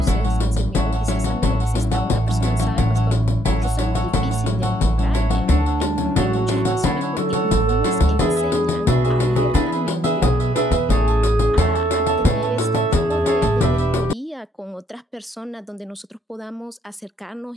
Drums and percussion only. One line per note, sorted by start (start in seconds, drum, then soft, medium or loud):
0.07 pandeiro medium
0.25 pandeiro soft
0.40 pandeiro medium
0.56 pandeiro medium
0.75 pandeiro medium
0.92 pandeiro soft
1.08 pandeiro medium
1.24 pandeiro soft
1.43 pandeiro medium
1.60 pandeiro soft
1.75 pandeiro medium
1.91 pandeiro medium
2.10 pandeiro medium
2.28 pandeiro soft
2.43 pandeiro medium
2.59 pandeiro medium
2.78 pandeiro medium
2.95 pandeiro soft
3.11 pandeiro medium
3.28 pandeiro medium
3.46 pandeiro medium
3.63 pandeiro soft
3.79 pandeiro medium
3.95 pandeiro medium
4.13 pandeiro medium
4.31 pandeiro soft
4.46 pandeiro medium
4.63 pandeiro medium
4.81 pandeiro medium
4.99 pandeiro soft
5.15 pandeiro medium
5.31 pandeiro medium
5.49 pandeiro medium
5.66 pandeiro soft
5.81 pandeiro medium
5.98 pandeiro medium
6.16 pandeiro medium
6.33 pandeiro soft
6.49 pandeiro medium
6.65 pandeiro medium
6.84 pandeiro medium
7.01 pandeiro soft
7.17 pandeiro medium
7.33 pandeiro medium
7.51 pandeiro medium
7.69 pandeiro soft
7.84 pandeiro medium
8.00 pandeiro medium
8.19 pandeiro medium
8.37 pandeiro soft
8.52 pandeiro medium
8.69 pandeiro medium
8.87 pandeiro medium
9.05 pandeiro soft
9.20 pandeiro medium
9.36 pandeiro medium
9.55 pandeiro medium
9.72 pandeiro soft
9.88 pandeiro medium
10.04 pandeiro medium
10.22 pandeiro medium
10.40 pandeiro soft
10.56 pandeiro medium
10.72 pandeiro medium
10.90 pandeiro medium
11.08 pandeiro soft
11.23 pandeiro medium
11.39 pandeiro medium
11.58 pandeiro medium
11.75 pandeiro soft
11.91 pandeiro medium
12.07 pandeiro medium
12.25 pandeiro medium
12.43 pandeiro soft
12.58 pandeiro medium
12.75 pandeiro medium
12.92 pandeiro medium
13.10 pandeiro soft
13.26 pandeiro medium
13.42 pandeiro medium
13.61 pandeiro medium
13.78 pandeiro soft
13.94 pandeiro medium